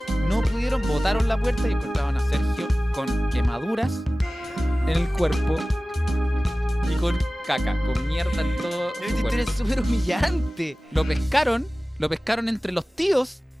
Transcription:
Already playing: C5
0.08 G#1 G3 C4 D#4, closed hi-hat
0.32 G3 C4 D#4, closed hi-hat
0.43 G1 A#4, kick, cross-stick, closed hi-hat
0.70 closed hi-hat
0.83 G1 G3 C4 D#4, open hi-hat
1.06 G3 C4 D#4, closed hi-hat
1.19 G#1 G#4, kick, closed hi-hat
1.44 closed hi-hat
1.57 A#1 G#3 C4 D#4, closed hi-hat
1.81 G#3 C4 D#4, closed hi-hat
1.95 C2, kick, cross-stick, closed hi-hat
2.19 closed hi-hat
2.33 G#3 C4 D#4, cross-stick, closed hi-hat
2.57 G#3 C4 D#4, cross-stick, closed hi-hat
2.70 A#1, kick, closed hi-hat
2.94 closed hi-hat
3.07 G#1 G#3 C4 D#4, closed hi-hat
3.31 C2 G#3 C4 D#4, closed hi-hat
3.45 kick, high tom
3.83 G#3 C4 D#4, mid tom
4.06 G#3 C4 D#4, floor tom
4.20 F4, kick, crash
4.44 closed hi-hat
4.56 C2 G3 C4 D#4, closed hi-hat
4.81 G3 C4 D#4
4.95 G1 G4, kick, cross-stick, closed hi-hat
5.19 A#1, closed hi-hat
5.32 C2 G3 C4 D#4 G#4, cross-stick, closed hi-hat
5.56 G3 C4 D#4, cross-stick, closed hi-hat
5.70 kick, closed hi-hat
5.94 D#2, closed hi-hat
6.08 C2 G3 C4 D#4, closed hi-hat
6.32 G3 C4 D#4
6.45 A#1, kick, cross-stick, closed hi-hat
6.69 closed hi-hat
6.82 G3 C4 D#4, open hi-hat
6.87 A#4
7.07 G3 C4 D#4 C5, closed hi-hat
7.20 kick, closed hi-hat
7.44 closed hi-hat
7.58 G#1 G#3 C4 D#4, closed hi-hat
7.82 G#3 C4 D#4
7.95 A#1, kick, cross-stick, closed hi-hat
8.20 C2, closed hi-hat
8.33 A#1 G#3 C4 D#4, closed hi-hat
8.56 G#3 C4 D#4, closed hi-hat
8.60 cross-stick
8.71 closed hi-hat
8.95 closed hi-hat
9.07 G#1 G#3 C4 D#4, closed hi-hat
9.32 G#3 C4 D#4, closed hi-hat
9.46 G1, cross-stick, closed hi-hat
9.70 closed hi-hat
9.83 A#1 G#3 C4 D#4, open hi-hat
10.07 G#3 C4 D#4
10.20 C2 G3 C4 D#4, kick, snare
10.95 C2 G3 C4 D#4, kick, crash

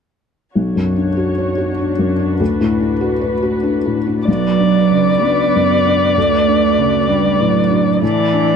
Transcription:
0.55 B1 D4 F#4 C#5
0.76 F#2
0.96 D4
1.17 F#4
1.38 C#5
1.58 F#4
1.79 D4
1.99 F#2
2.19 D4
2.40 D2 B4
2.61 A2
2.80 D4
3.01 F#4
3.21 B4
3.43 F#4
3.63 D4
3.86 A2
4.07 D4
4.27 B1 F#3 F#4 B4 D5
4.60 D4
4.91 C#3
5.23 B3 D4
5.56 F#2
5.86 D4
6.16 D2 A3 B4
6.48 D4
6.78 C#3
7.09 G3 D4
7.40 A2 F#3
7.71 D4
8.01 A2 E3 E4 A4 D5
8.33 D4

